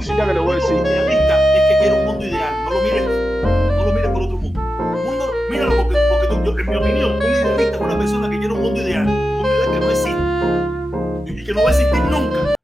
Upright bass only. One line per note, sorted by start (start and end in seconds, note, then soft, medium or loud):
0.06 1.15 C#2 medium
1.18 2.13 C#2 medium
2.18 2.30 F2 medium
2.31 3.39 A#1 medium
3.43 4.38 F1 medium
4.42 4.54 F2 medium
4.55 5.64 A#1 medium
5.68 6.76 A#1 medium
6.80 7.89 C#2 medium
7.93 8.88 C#2 medium
8.91 9.04 G#2 medium
9.05 10.14 C#2 medium
10.18 11.26 C#2 medium
11.29 11.66 A#1 medium
11.67 12.04 C2 medium
12.04 12.41 D2 medium
12.42 12.55 A#1 medium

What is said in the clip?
cosita que te voy a decir. Idealista es que quiere un mundo ideal, no lo mires, no lo mires por otro mundo. Mundo, míralo porque, porque tú, yo, en mi opinión, un idealista es una persona que quiere un mundo ideal, un mundo ideal que no existe y, que no va a existir nunca.